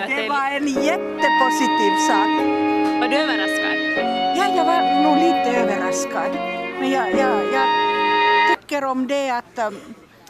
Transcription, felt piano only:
0.00 0.72 C#2 soft
0.00 0.71 C#3 soft
0.00 0.11 F3 medium
0.00 0.11 C#4 medium
0.00 0.11 G#4 medium
0.00 0.11 C#5 medium
0.75 3.93 G#1 medium
0.75 3.93 G#2 medium
0.75 1.73 G#3 medium
0.75 1.73 C#4 medium
0.75 1.73 D#4 medium
0.75 1.74 C#5 medium
2.37 3.34 G#3 medium
2.37 3.34 C#4 medium
2.37 3.34 D#4 medium
2.37 3.34 C#5 medium
3.96 7.11 F#1 medium
3.96 7.10 F#2 medium
3.96 4.93 A#3 medium
3.96 4.94 C#4 medium
3.96 4.94 F#4 medium
3.96 4.94 C#5 medium
5.55 6.52 A#3 medium
5.55 6.52 C#4 medium
5.55 6.52 F#4 medium
5.55 6.52 C#5 medium
7.12 8.54 G#1 medium
7.12 8.54 G#2 medium
7.12 8.10 G#3 medium
7.12 8.10 C#4 medium
7.12 8.10 D#4 medium
7.12 8.10 C#5 medium

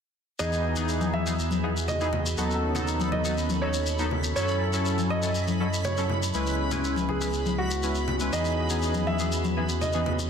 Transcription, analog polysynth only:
0.39 0.74 E3 medium
0.39 0.74 B3 medium
0.39 0.74 D#4 medium
0.39 0.74 G#4 medium
0.77 1.23 E3 medium
0.77 1.23 B3 medium
0.77 1.23 D#4 medium
0.77 1.23 G#4 medium
1.26 1.33 E3 medium
1.26 1.33 B3 medium
1.26 1.33 D#4 medium
1.26 1.33 G#4 medium
1.63 1.70 E3 medium
1.63 1.70 B3 medium
1.63 1.70 D#4 medium
1.63 1.70 G#4 medium
2.00 2.07 E3 medium
2.00 2.07 B3 medium
2.00 2.07 D#4 medium
2.00 2.07 G#4 loud
2.38 2.72 F#3 medium
2.38 2.72 B3 medium
2.38 2.72 D#4 medium
2.38 2.72 A4 medium
2.75 3.22 F#3 medium
2.75 3.21 B3 medium
2.75 3.21 D#4 medium
2.75 3.22 A4 loud
3.24 3.31 F#3 medium
3.24 3.31 B3 medium
3.24 3.31 D#4 medium
3.24 3.31 A4 medium
3.62 3.69 F#3 medium
3.62 3.69 B3 medium
3.62 3.69 D#4 medium
3.62 3.69 A4 medium
3.99 4.06 F#3 medium
3.99 4.06 B3 medium
3.99 4.06 D#4 medium
3.99 4.06 A4 medium
4.36 4.70 F#3 medium
4.36 4.70 C#4 medium
4.36 4.70 E4 medium
4.36 4.70 A4 medium
4.73 5.20 F#3 medium
4.73 5.20 C#4 medium
4.73 5.20 E4 medium
4.73 5.20 A4 loud
5.23 5.30 F#3 medium
5.23 5.30 C#4 medium
5.23 5.30 E4 medium
5.23 5.30 A4 medium
5.60 5.67 F#3 medium
5.60 5.67 C#4 medium
5.60 5.67 E4 medium
5.60 5.67 A4 medium
5.97 6.04 F#3 medium
5.97 6.04 C#4 medium
5.97 6.04 E4 medium
5.97 6.04 A4 loud
6.34 6.69 G#3 medium
6.34 6.69 C#4 medium
6.34 6.69 E4 medium
6.34 6.69 B4 medium
6.72 7.18 G#3 medium
6.72 7.18 C#4 medium
6.72 7.18 E4 medium
6.72 7.18 B4 loud
7.21 7.28 G#3 medium
7.21 7.28 C#4 medium
7.21 7.28 E4 medium
7.21 7.28 B4 medium
7.83 7.94 G#3 medium
7.83 7.94 C#4 medium
7.83 7.94 E4 medium
7.83 7.94 B4 medium
8.20 8.31 G#3 medium
8.20 8.31 C#4 medium
8.20 8.31 E4 medium
8.20 8.31 B4 loud
8.33 8.67 E3 medium
8.33 8.67 B3 medium
8.33 8.67 D#4 medium
8.33 8.67 G#4 medium
8.70 9.17 E3 medium
8.70 9.17 B3 medium
8.70 9.17 D#4 medium
8.70 9.17 G#4 medium
9.20 9.26 E3 medium
9.20 9.26 B3 medium
9.20 9.26 D#4 medium
9.20 9.26 G#4 medium
9.57 9.64 E3 medium
9.57 9.64 B3 medium
9.57 9.64 D#4 medium
9.57 9.64 G#4 medium
9.94 10.01 E3 medium
9.94 10.01 B3 medium
9.94 10.01 D#4 medium
9.94 10.01 G#4 loud

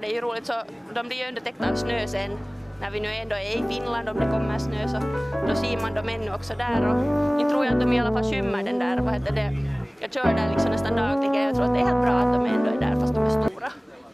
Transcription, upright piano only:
1.60 3.49 A3 medium
1.60 3.50 B3 medium
1.60 3.51 D4 medium
1.65 3.52 F#4 medium
3.54 4.18 A3 soft
3.54 4.16 B3 soft
3.54 4.19 D4 soft
3.54 3.63 F#4 soft
3.63 4.22 G4 medium
4.15 5.41 G3 medium
4.15 4.80 B3 medium
4.15 4.81 C#4 medium
4.20 4.82 E4 medium
4.83 5.00 B3 soft
4.83 5.00 G4 medium
5.00 5.14 C#4 soft
5.00 5.13 A4 medium
5.14 5.31 B4 medium
5.32 5.53 E4 medium
5.32 5.63 C#5 medium
5.42 6.69 G3 medium
5.42 6.70 A#3 medium
5.42 6.71 C#4 medium
5.48 5.54 D4 medium
5.54 6.75 E4 medium
6.73 7.63 A3 medium
6.73 7.64 B3 soft
6.73 7.64 D4 medium
6.73 7.65 F#4 medium
7.68 7.93 A3 medium
7.68 7.93 B3 medium
7.68 7.93 D4 medium
7.68 7.94 F#4 medium
10.24 10.54 G3 medium
10.24 10.55 A#3 medium
10.24 10.55 C#4 medium
10.24 10.56 E4 medium
10.55 10.95 G3 medium
10.55 10.96 A#3 medium
10.55 10.96 C#4 medium
10.55 10.97 E4 medium
12.47 13.38 A3 medium
12.47 13.38 B3 medium
12.47 12.56 C#4 soft
12.47 13.39 F#4 medium
12.55 13.42 D4 medium
13.43 13.48 A3 medium
13.43 13.48 B3 medium
13.43 13.48 D4 medium

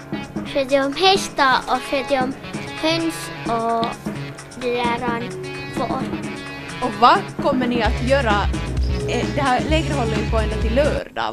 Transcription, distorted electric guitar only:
0.13 0.23 C#4 medium
0.46 0.59 C#3 medium
1.05 1.10 F#3 medium
1.15 1.26 E3 medium
1.51 1.56 F#3 loud
1.75 2.19 C#4 medium
2.44 2.49 F#3 loud
2.54 2.65 C#3 medium
2.67 2.89 C#4 medium
2.90 2.99 C#3 medium
3.00 3.35 E3 medium
3.36 3.44 C#3 loud
3.46 3.57 C#3 medium
3.83 3.92 C#4 medium
4.16 4.28 C#3 medium
4.75 4.80 F#3 medium
4.85 4.95 E3 medium
5.21 5.26 F#3 loud
5.44 5.89 C#4 medium
6.13 6.18 F#3 loud
6.24 6.34 C#3 medium
6.36 6.58 C#4 medium
6.59 6.68 C#3 loud
6.70 7.04 E3 medium
7.05 7.14 C#3 loud
7.16 7.26 C#3 medium
7.85 7.97 C#3 medium
8.44 8.49 F#3 medium
8.54 8.65 E3 loud
8.90 8.95 F#3 loud
9.13 9.58 C#4 medium
9.82 9.87 F#3 loud
9.92 10.03 C#3 medium
10.05 10.27 C#4 medium
10.28 10.37 C#3 loud
10.38 10.73 E3 medium
10.75 10.83 C#3 loud
10.85 10.95 C#3 medium

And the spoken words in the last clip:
Sköt om hästar och sköt om höns och det där får. Och vad kommer ni att göra? Eh, Det här lägret håller ju på ända till lördag.